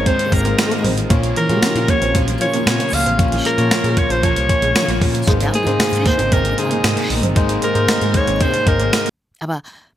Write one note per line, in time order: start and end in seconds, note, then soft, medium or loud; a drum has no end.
0.00 1.12 G#2 medium
0.00 1.06 C3 medium
0.00 0.32 G#3 medium
0.00 1.06 G#3 medium
0.00 1.06 A#3 medium
0.00 1.10 A#3 medium
0.00 0.32 C4 medium
0.00 0.32 D#4 medium
0.00 1.08 F4 medium
0.00 0.33 A#4 loud
0.05 0.56 G#2 medium
0.05 0.57 D#3 medium
0.05 0.58 G#3 medium
0.05 0.14 C4 medium
0.05 0.35 C5 loud
0.05 kick medium
0.05 closed hi-hat medium
0.19 closed hi-hat medium
0.32 0.52 G#1 medium
0.32 0.82 G#3 medium
0.32 0.82 C4 medium
0.32 0.82 D#4 medium
0.32 0.82 A#4 medium
0.32 0.85 A#4 medium
0.32 muted clean electric guitar stroke soft
0.32 kick medium
0.32 closed hi-hat medium
0.45 0.53 A#3 medium
0.45 closed hi-hat medium
0.57 1.09 G#2 medium
0.57 1.11 D#3 medium
0.57 1.11 G#3 medium
0.57 muted clean electric guitar stroke soft
0.57 snare loud
0.57 closed hi-hat medium
0.57 tambourine medium
0.71 0.79 A#3 medium
0.71 closed hi-hat medium
0.84 1.04 A1 medium
0.84 0.92 C4 medium
0.84 open hi-hat medium
0.98 closed hi-hat medium
1.09 1.30 A#1 loud
1.09 2.13 A#2 medium
1.09 1.85 A#2 medium
1.09 5.24 C#3 medium
1.09 5.24 F3 medium
1.09 2.14 F3 medium
1.09 1.35 A#3 medium
1.09 9.10 A#3 medium
1.09 1.18 A#3 medium
1.09 2.15 A#3 loud
1.09 1.35 C#4 medium
1.09 5.24 F4 medium
1.09 1.35 F4 medium
1.09 1.35 C#5 loud
1.09 kick loud
1.09 closed hi-hat medium
1.23 closed hi-hat medium
1.36 1.91 A#4 loud
1.36 muted clean electric guitar stroke soft
1.36 closed hi-hat medium
1.49 1.59 A#2 medium
1.49 1.57 G#3 medium
1.49 2.07 A#3 medium
1.49 2.07 C#4 medium
1.49 2.08 F4 medium
1.49 1.56 F#4 medium
1.49 closed hi-hat soft
1.56 2.11 G4 medium
1.62 muted clean electric guitar stroke soft
1.62 muted picked electric bass stroke soft
1.62 snare loud
1.62 closed hi-hat medium
1.62 tambourine medium
1.76 1.85 A#2 loud
1.76 closed hi-hat medium
1.88 1.96 A#3 medium
1.88 2.15 C#5 loud
1.88 kick medium
1.88 closed hi-hat medium
2.02 2.11 A#1 medium
2.02 2.09 C4 medium
2.02 closed hi-hat medium
2.14 2.34 A#1 loud
2.14 2.65 A#2 medium
2.14 2.66 F3 medium
2.14 2.67 A#3 medium
2.14 2.22 C4 medium
2.14 kick medium
2.14 closed hi-hat medium
2.28 muted clean electric guitar stroke soft
2.28 closed hi-hat medium
2.40 2.90 A#3 medium
2.40 2.90 C#4 medium
2.40 2.91 F4 medium
2.40 2.91 C#5 medium
2.40 2.96 C#5 medium
2.40 closed hi-hat medium
2.54 2.62 A#3 medium
2.54 closed hi-hat medium
2.66 3.17 A#2 medium
2.66 2.77 A#2 loud
2.66 3.18 F3 medium
2.66 3.20 A#3 medium
2.66 snare loud
2.66 closed hi-hat medium
2.66 tambourine medium
2.80 2.88 A#3 medium
2.80 closed hi-hat medium
2.93 3.03 C#2 medium
2.93 3.20 F5 loud
2.93 muted clean electric guitar stroke soft
2.93 open hi-hat medium
3.06 3.16 A1 medium
3.06 3.14 C4 medium
3.06 closed hi-hat medium
3.18 3.39 A#1 loud
3.18 4.22 A#2 medium
3.18 3.93 A#2 medium
3.18 4.23 F3 medium
3.18 3.44 A#3 medium
3.18 4.24 A#3 medium
3.18 3.44 C#4 medium
3.18 3.44 F4 medium
3.18 3.44 C#5 medium
3.18 kick loud
3.18 closed hi-hat medium
3.32 muted clean electric guitar stroke soft
3.32 closed hi-hat medium
3.45 3.53 G#3 medium
3.45 4.00 A#4 loud
3.45 closed hi-hat medium
3.58 3.68 A#2 medium
3.58 4.16 A#3 medium
3.58 3.66 A#3 medium
3.58 4.16 C#4 medium
3.58 4.16 F4 medium
3.58 4.16 C#5 medium
3.58 closed hi-hat soft
3.71 muted picked electric bass stroke soft
3.71 snare loud
3.71 closed hi-hat medium
3.71 tambourine medium
3.84 3.94 A#2 loud
3.84 3.92 G#3 medium
3.84 closed hi-hat medium
3.97 4.13 C#5 loud
3.97 muted clean electric guitar stroke soft
3.97 kick medium
3.97 closed hi-hat medium
4.10 4.20 A#1 medium
4.10 4.18 F3 medium
4.10 4.26 C5 loud
4.10 closed hi-hat medium
4.23 4.33 A#1 loud
4.23 4.74 A#2 medium
4.23 4.31 F3 medium
4.23 4.75 F3 medium
4.23 4.76 A#3 medium
4.23 5.02 C#5 loud
4.23 kick medium
4.23 closed hi-hat medium
4.36 4.46 C2 medium
4.36 closed hi-hat medium
4.49 4.99 A#3 medium
4.49 4.99 C#4 medium
4.49 4.99 F4 medium
4.49 4.99 C#5 medium
4.49 muted clean electric guitar stroke soft
4.49 kick medium
4.49 closed hi-hat medium
4.62 4.72 A#1 medium
4.62 4.70 G#3 medium
4.62 closed hi-hat soft
4.75 5.26 A#2 medium
4.75 5.28 F3 medium
4.75 5.29 A#3 medium
4.75 muted picked electric bass stroke soft
4.75 muted clean electric guitar stroke soft
4.75 snare loud
4.75 closed hi-hat medium
4.75 tambourine medium
4.88 4.98 A#1 medium
4.88 4.96 A#3 medium
4.88 closed hi-hat medium
5.02 5.21 A#2 loud
5.02 5.09 A#3 medium
5.02 kick medium
5.02 open hi-hat medium
5.15 closed hi-hat medium
5.27 5.47 G#1 loud
5.27 6.30 G#2 medium
5.27 6.02 G#2 medium
5.27 9.10 C3 medium
5.27 6.31 D#3 loud
5.27 9.10 G#3 medium
5.27 5.36 G#3 medium
5.27 6.32 G#3 loud
5.27 5.52 A#3 medium
5.27 5.52 D#4 medium
5.27 9.10 D#4 medium
5.27 5.53 G#4 medium
5.27 5.53 C5 loud
5.27 kick loud
5.27 closed hi-hat medium
5.41 closed hi-hat medium
5.54 6.08 G#4 medium
5.54 muted clean electric guitar stroke soft
5.54 closed hi-hat medium
5.66 5.76 G#2 medium
5.66 6.24 A#3 medium
5.66 5.75 C4 medium
5.66 6.25 D#4 medium
5.66 6.25 G#4 medium
5.66 6.25 C5 medium
5.66 closed hi-hat soft
5.80 muted picked electric bass stroke soft
5.80 muted clean electric guitar stroke soft
5.80 snare loud
5.80 closed hi-hat medium
5.80 tambourine medium
5.93 6.03 G#2 medium
5.93 closed hi-hat medium
6.06 6.14 A#3 medium
6.06 6.35 C5 loud
6.06 kick medium
6.06 closed hi-hat medium
6.19 6.29 G#1 medium
6.19 6.27 C4 medium
6.19 closed hi-hat medium
6.31 6.52 G#1 loud
6.31 6.82 G#2 medium
6.31 6.83 D#3 medium
6.31 6.84 G#3 medium
6.31 6.40 C4 medium
6.31 6.60 A#4 loud
6.31 kick medium
6.31 closed hi-hat medium
6.45 muted clean electric guitar stroke soft
6.45 closed hi-hat medium
6.57 7.07 A#3 medium
6.57 7.08 D#4 medium
6.57 7.08 G#4 medium
6.57 7.11 G#4 medium
6.57 7.08 C5 medium
6.57 closed hi-hat medium
6.71 6.79 A#3 medium
6.71 closed hi-hat medium
6.83 7.34 G#2 medium
6.83 6.94 G#2 loud
6.83 7.36 D#3 medium
6.83 7.37 G#3 medium
6.83 snare loud
6.83 closed hi-hat medium
6.83 tambourine medium
6.97 7.05 A#3 medium
6.97 closed hi-hat medium
7.10 7.20 A#1 medium
7.10 muted clean electric guitar stroke soft
7.10 open hi-hat medium
7.23 7.33 G1 medium
7.23 7.31 C4 medium
7.23 closed hi-hat medium
7.35 7.56 G#1 loud
7.35 8.39 G#2 medium
7.35 8.11 G#2 medium
7.35 8.40 D#3 medium
7.35 8.40 G#3 loud
7.35 7.61 A#3 medium
7.35 7.61 D#4 medium
7.35 7.61 G#4 medium
7.35 7.61 C5 loud
7.35 kick loud
7.35 closed hi-hat medium
7.49 muted clean electric guitar stroke soft
7.49 closed hi-hat medium
7.62 7.70 G#3 medium
7.62 8.18 A#4 loud
7.62 closed hi-hat medium
7.75 7.85 G#2 medium
7.75 8.33 A#3 medium
7.75 7.83 A#3 medium
7.75 8.33 D#4 medium
7.75 8.33 G#4 medium
7.75 8.34 C5 medium
7.75 closed hi-hat soft
7.88 muted picked electric bass stroke soft
7.88 snare loud
7.88 closed hi-hat medium
7.88 tambourine medium
8.01 8.11 G#2 medium
8.01 8.09 G#3 medium
8.01 closed hi-hat medium
8.14 8.44 C#5 loud
8.14 muted clean electric guitar stroke soft
8.14 kick medium
8.14 closed hi-hat medium
8.27 8.37 G#1 medium
8.27 8.36 C4 medium
8.27 closed hi-hat medium
8.40 8.91 G#2 medium
8.40 8.92 D#3 medium
8.40 8.93 G#3 medium
8.40 8.49 C4 medium
8.40 8.70 C5 loud
8.40 kick medium
8.40 closed hi-hat medium
8.54 closed hi-hat medium
8.66 8.86 G#1 medium
8.66 9.10 A#3 medium
8.66 9.10 D#4 medium
8.66 9.10 G#4 medium
8.66 9.10 A#4 medium
8.66 muted clean electric guitar stroke soft
8.66 kick medium
8.66 closed hi-hat medium
8.80 8.88 A#3 medium
8.80 closed hi-hat soft
8.92 9.10 G#2 medium
8.92 9.10 D#3 medium
8.92 9.10 G#3 medium
8.92 muted clean electric guitar stroke soft
8.92 snare loud
8.92 closed hi-hat medium
8.92 tambourine medium
9.06 9.10 A#3 medium
9.06 closed hi-hat medium